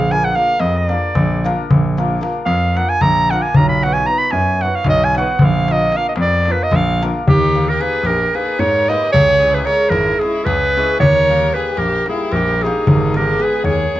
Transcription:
Already playing: grand piano A#1, clarinet F5
0.11 hammered dulcimer A#3 D4 F4 A#4, clarinet G#5, darbuka tek
0.25 clarinet F#5
0.35 hammered dulcimer A#3 D4 F4 A#4, clarinet F5, darbuka tek
0.47 darbuka tek
0.60 grand piano F2, clarinet D#5, darbuka tek
0.77 clarinet D#5
0.88 hammered dulcimer A#3 D4 F4 A#4, clarinet D5, darbuka tek
1.03 darbuka tek
1.15 grand piano A#1, darbuka tek, darbuka dum
1.32 darbuka tek
1.44 hammered dulcimer A#3 D4 F4 A#4, darbuka tek
1.71 grand piano A#1, darbuka dum
1.97 hammered dulcimer A#3 D4 F4 A#4, darbuka tek
2.11 darbuka tek
2.21 hammered dulcimer A#3 D4 F4 A#4, darbuka tek
2.35 darbuka tek
2.46 grand piano F2, clarinet F5, darbuka tek
2.74 hammered dulcimer A#3 D4 F4 A#4, clarinet F#5, darbuka tek
2.89 clarinet G#5, darbuka tek
3.01 grand piano A#1, clarinet A#5, darbuka tek, darbuka dum
3.16 darbuka tek
3.31 hammered dulcimer A#3 D4 F4 A#4, clarinet F#5, darbuka tek
3.42 clarinet G#5
3.54 grand piano B1, clarinet A#5, darbuka dum
3.69 clarinet B5
3.83 hammered dulcimer B3 D#4 F#4 B4, clarinet F#5, darbuka tek
3.94 clarinet G#5, darbuka tek
4.06 hammered dulcimer B3 D#4 F#4 B4, clarinet A#5, darbuka tek
4.18 clarinet B5, darbuka tek
4.31 grand piano F#2, clarinet G#5, darbuka tek
4.61 hammered dulcimer B3 D#4 F#4, clarinet F#5, darbuka tek
4.65 hammered dulcimer B4
4.75 clarinet F5, darbuka tek
4.84 grand piano B1, darbuka tek, darbuka dum
4.89 clarinet D#5
5.00 darbuka tek
5.05 clarinet G#5
5.15 hammered dulcimer B3 D#4 F#4 B4, clarinet F#5, darbuka tek
5.39 grand piano A#1, darbuka dum
5.45 clarinet F5
5.54 darbuka tek
5.68 hammered dulcimer A#3 D4 F4 A#4, clarinet D#5, darbuka tek
5.80 darbuka tek
5.92 hammered dulcimer A#3 D4 F4 A#4, darbuka tek
5.97 clarinet F5
6.09 clarinet D#5
6.16 grand piano F2, darbuka tek
6.21 clarinet D5
6.46 hammered dulcimer A#3 D4 F4, darbuka tek
6.50 hammered dulcimer A#4, clarinet B4
6.58 darbuka tek
6.63 clarinet D#5
6.71 grand piano A#1, darbuka tek, darbuka dum
6.76 clarinet F5
6.87 darbuka tek
7.01 hammered dulcimer A#3 D4 F4 A#4, darbuka tek
7.28 grand piano D#2, violin D#4, clarinet G4, darbuka dum
7.41 darbuka tek
7.55 hammered dulcimer A#3 D#4 G4 A#4, darbuka tek
7.68 violin G4, clarinet A#4, darbuka tek
7.80 hammered dulcimer A#3 D#4 G4 A#4, violin G#4, clarinet B4, darbuka tek
7.92 darbuka tek
8.03 grand piano A#1, violin G4, clarinet A#4, darbuka tek
8.34 hammered dulcimer A#3 D#4 G4 A#4, violin G#4, clarinet B4, darbuka tek
8.46 darbuka tek
8.59 grand piano G#2, violin A#4, clarinet C#5, darbuka tek
8.76 darbuka tek
8.88 hammered dulcimer A#3 D#4 G4 A#4, violin B4, clarinet D#5, darbuka tek
9.03 darbuka tek
9.12 grand piano C#2, violin G#4, clarinet C#5
9.16 darbuka dum
9.30 darbuka tek
9.41 hammered dulcimer G#3 C#4 E4 G#4, darbuka tek
9.54 violin G#4, clarinet B4, darbuka tek
9.65 hammered dulcimer G#3 C#4 E4, violin A#4, clarinet C#5, darbuka tek
9.69 hammered dulcimer G#4
9.90 grand piano G#1, violin E4, clarinet A#4, darbuka tek
10.19 hammered dulcimer G#3 C#4 E4, violin E4, clarinet G#4, darbuka tek
10.23 hammered dulcimer G#4
10.35 darbuka tek
10.45 grand piano C#2, violin G#4, clarinet B4, darbuka tek
10.62 darbuka tek
10.77 hammered dulcimer G#3 C#4 E4 G#4, darbuka tek
10.90 darbuka tek
11.00 grand piano D#2, violin A#4, clarinet C#5, darbuka dum
11.28 hammered dulcimer G3 A#3 D#4 G4, darbuka tek
11.43 darbuka tek
11.53 hammered dulcimer G3 A#3 D#4 G4, violin G#4, clarinet B4, darbuka tek
11.65 darbuka tek
11.77 grand piano A#1, violin G4, clarinet A#4, darbuka tek
12.06 hammered dulcimer G3 A#3 D#4 G4, clarinet G#4, darbuka tek
12.10 violin E4
12.19 darbuka tek
12.32 grand piano A#1, violin G4, clarinet A#4, darbuka tek
12.47 darbuka tek
12.61 hammered dulcimer G3 A#3, violin D#4, clarinet G#4, darbuka tek
12.66 hammered dulcimer D#4 G4
12.75 darbuka tek
12.87 grand piano G#1, darbuka dum
13.01 darbuka tek
13.14 hammered dulcimer G#3 B3 D#4 G#4, clarinet A#4, darbuka tek
13.19 violin G4
13.28 darbuka tek
13.38 hammered dulcimer G#3 B3 D#4 G#4, clarinet B4, darbuka tek
13.44 violin G#4
13.52 darbuka tek
13.64 grand piano D#2, violin G#4, clarinet C#5, darbuka tek
13.94 hammered dulcimer G#3 B3 D#4 G#4, darbuka tek

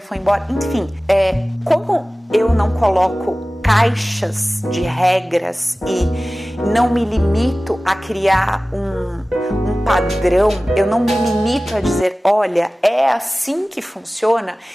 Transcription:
0.15 upright bass D#2
0.55 grand piano C#4 D#4 G#4 A#4
1.32 upright bass A#2
2.30 grand piano B3 D#4 F#4 A#4
2.48 upright bass D#2
3.05 grand piano B3 D#4 F#4 A#4
3.65 upright bass G#2
4.63 grand piano B3 D#4 F#4 B4
4.82 upright bass B2
5.81 grand piano B3 D#4 F#4 A#4, muted upright bass stroke
6.01 upright bass D#2
6.57 grand piano B3 D#4 F#4 A#4
7.17 upright bass D#2, grand piano C#4 E4 G4 A#4
8.33 upright bass A#1
8.91 grand piano A#4
9.31 grand piano D#4 F#4 B4, muted upright bass stroke
9.49 upright bass G#1, grand piano G#3 B3 D#4 F#4, brush sweep
9.89 grand piano C#5
9.93 grand piano F#4 A#4
10.09 snare, hi-hat pedal
10.49 snare
10.67 upright bass D#2, grand piano F#4 B4 D#5, brush sweep
11.07 grand piano B4 D#5 G#5, snare, ride
11.26 hi-hat pedal
11.66 snare
11.83 upright bass A#1, grand piano G#3 C4 D4 F4, brush sweep

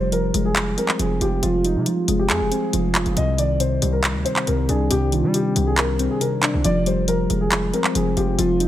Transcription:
Already playing: 808-style bass F1, synth keys F3 G3, grand piano C5
0.12 synth keys F3, grand piano A#4, closed hi-hat
0.34 808-style bass F1, synth keys G#3, closed hi-hat
0.45 grand piano G#4
0.56 clap, closed hi-hat
0.78 synth keys C4, grand piano A#4, closed hi-hat
0.89 clap
0.99 808-style bass F1, synth keys F3, grand piano G#4, closed hi-hat
1.21 808-style bass F1, synth keys F4, grand piano G4, closed hi-hat
1.43 808-style bass F1, synth keys F3, grand piano F4, closed hi-hat
1.65 grand piano D#4, closed hi-hat
1.75 808-style bass C3
1.86 synth keys F3, grand piano F4, closed hi-hat
2.08 808-style bass F1, synth keys G#3, closed hi-hat
2.19 grand piano G4
2.30 808-style bass F2, grand piano G#4, clap, closed hi-hat
2.41 808-style bass F1
2.52 synth keys C4, closed hi-hat
2.73 808-style bass F1, synth keys F3, closed hi-hat
2.94 synth keys F4, clap, closed hi-hat, open hi-hat
3.06 808-style bass F1, closed hi-hat
3.16 808-style bass C2, synth keys C3, grand piano D#5, closed hi-hat
3.38 synth keys D#3, grand piano D5, closed hi-hat
3.60 synth keys C3, grand piano C5, closed hi-hat
3.82 808-style bass C2, synth keys G3, closed hi-hat
3.93 grand piano A#4
4.04 clap, closed hi-hat
4.15 808-style bass D2
4.25 synth keys C4, grand piano C5, closed hi-hat
4.36 clap
4.47 808-style bass C2, synth keys C3, grand piano A#4, closed hi-hat
4.69 808-style bass C2, synth keys D4, grand piano G#4, closed hi-hat
4.90 808-style bass C2, synth keys C3, grand piano G4, closed hi-hat
5.12 synth keys D#3, grand piano F4, closed hi-hat
5.23 808-style bass G3
5.34 synth keys C3, grand piano G4, closed hi-hat
5.56 808-style bass C2, synth keys G3, closed hi-hat
5.67 grand piano G#4
5.77 grand piano A#4, clap, closed hi-hat
5.99 synth keys C4, closed hi-hat
6.10 grand piano G#4
6.21 synth keys C3, grand piano A#4, closed hi-hat
6.43 synth keys D4, clap, closed hi-hat
6.54 808-style bass C2
6.64 808-style bass F1, synth keys F3, grand piano D5, closed hi-hat
6.86 synth keys G3, grand piano C5, closed hi-hat
7.08 synth keys F3, grand piano A#4, closed hi-hat
7.30 808-style bass F1, synth keys G#3, closed hi-hat
7.41 grand piano G#4
7.52 clap, closed hi-hat
7.74 synth keys C4, grand piano A#4, closed hi-hat
7.84 clap
7.95 808-style bass F1, synth keys F3, grand piano G#4, closed hi-hat
8.17 808-style bass F1, synth keys F4, grand piano G4, closed hi-hat
8.38 808-style bass F1, synth keys F3, grand piano F4, closed hi-hat
8.60 grand piano D#4, closed hi-hat

